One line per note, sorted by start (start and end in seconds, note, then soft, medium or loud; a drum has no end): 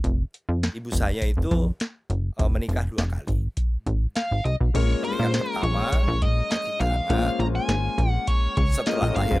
0.04 0.25 F1 loud
0.04 kick medium
0.04 closed hi-hat medium
0.34 closed hi-hat medium
0.49 0.69 F2 medium
0.63 snare loud
0.63 closed hi-hat medium
0.92 1.13 F1 loud
0.92 kick medium
0.92 closed hi-hat medium
1.22 kick medium
1.22 closed hi-hat medium
1.37 1.47 F1 loud
1.51 1.72 F2 loud
1.51 kick medium
1.51 closed hi-hat medium
1.80 snare loud
1.80 closed hi-hat loud
2.10 2.30 F#1 medium
2.10 closed hi-hat medium
2.39 2.60 F1 loud
2.39 kick loud
2.39 closed hi-hat medium
2.69 2.89 F1 loud
2.69 closed hi-hat medium
2.98 3.19 F1 medium
2.98 snare loud
2.98 closed hi-hat medium
3.27 3.48 G#1 medium
3.27 kick medium
3.27 closed hi-hat medium
3.57 kick medium
3.57 closed hi-hat medium
3.86 4.07 A1 medium
3.86 kick medium
3.86 closed hi-hat medium
4.15 4.43 F5 loud
4.15 snare loud
4.15 closed hi-hat medium
4.31 4.41 G#1 medium
4.45 4.56 C2 medium
4.45 4.53 D#5 medium
4.45 closed hi-hat medium
4.61 4.70 B1 medium
4.61 kick medium
4.74 4.95 A#1 loud
4.74 7.05 G#3 medium
4.74 7.06 A#3 medium
4.74 7.06 C#4 medium
4.74 7.06 F4 medium
4.74 7.06 A#4 medium
4.74 5.04 C#5 loud
4.74 kick loud
4.74 closed hi-hat medium
4.74 crash loud
5.04 5.51 C5 loud
5.04 closed hi-hat medium
5.19 5.40 A#2 loud
5.34 snare loud
5.34 closed hi-hat medium
5.51 5.63 A#4 loud
5.63 5.84 A#1 medium
5.63 6.24 C#5 medium
5.63 kick medium
5.63 closed hi-hat medium
5.92 kick loud
5.92 closed hi-hat loud
6.08 6.23 A#1 loud
6.22 6.42 A#2 loud
6.22 6.49 D#5 loud
6.22 kick loud
6.22 closed hi-hat medium
6.51 6.80 D#5 loud
6.51 snare loud
6.51 closed hi-hat loud
6.80 7.01 B1 loud
6.80 7.09 F5 loud
6.80 closed hi-hat medium
7.09 7.30 A#1 loud
7.09 8.83 G#3 medium
7.09 8.83 A#3 medium
7.09 8.83 C#4 medium
7.09 8.83 F4 medium
7.09 8.83 C5 medium
7.09 7.40 F5 loud
7.09 kick loud
7.09 closed hi-hat medium
7.39 7.60 A#1 loud
7.39 7.45 A#5 loud
7.39 closed hi-hat medium
7.55 8.10 G#5 loud
7.69 7.89 G#1 medium
7.69 snare loud
7.69 closed hi-hat medium
7.98 8.19 A#1 loud
7.98 kick medium
7.98 closed hi-hat medium
8.10 8.30 F#5 loud
8.27 8.56 C#5 medium
8.27 kick loud
8.27 closed hi-hat loud
8.57 8.78 C#2 medium
8.57 8.87 C#5 loud
8.57 kick loud
8.57 closed hi-hat medium
8.86 9.39 G#3 medium
8.86 9.39 A#3 soft
8.86 9.39 C#4 soft
8.86 9.39 F4 medium
8.86 9.39 A#4 medium
8.86 9.14 D#5 loud
8.86 snare loud
8.86 closed hi-hat loud
9.02 9.12 A#1 loud
9.16 9.27 G1 medium
9.16 9.39 F5 medium
9.16 closed hi-hat medium
9.31 9.39 F#1 loud
9.31 kick medium